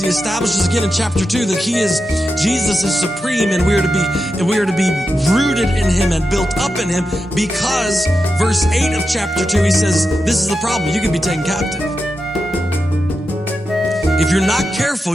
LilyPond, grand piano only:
\new Staff \with { instrumentName = "Grand piano" } { \time 4/4 \key ees \minor \tempo 4 = 161 <d d' d''>4 <f f' aes'>4 <d d' d''>8 <d d' d''>4 <ges ges' aes'>8~ | <ges ges' aes'>8 <ges ges' aes'>4 <ees ees' ees''>4 <ges ges' aes'>4 <d d' d''>8 | <d d' d''>4 <f f' bes'>4 <d d' d''>8 <d d' d''>4 <ges ges' aes'>8~ | <ges ges' aes'>8 <ges ges' aes'>4 <ees ees' ees''>4 <ges ges' aes'>4 <f f' f''>8 |
<f f' f''>4 <aes aes' ces''>4 <f f' f''>8 <f f' f''>4 <f f' aes'>8~ | <f f' aes'>8 <f f' aes'>4 <d d' d''>4 <f f' aes'>4 <ees ees' ees''>8 | <ees ees' ees''>4 <ges ges' bes'>4 <ees ees' ees''>8 <ees ees' ees''>4 <ges ges' bes'>8 | r8 <ges ges' bes'>4 <ees ees' ees''>4 <ges ges' bes'>4 <d d' d''>8 |
<d d' d''>4 <f f' aes'>4 <d d' d''>8 <d d' d''>4 <ges ges' aes'>8~ | <ges ges' aes'>8 <ges ges' aes'>4 <ees ees' ees''>4 <ges ges' aes'>4 <d d' d''>8 | }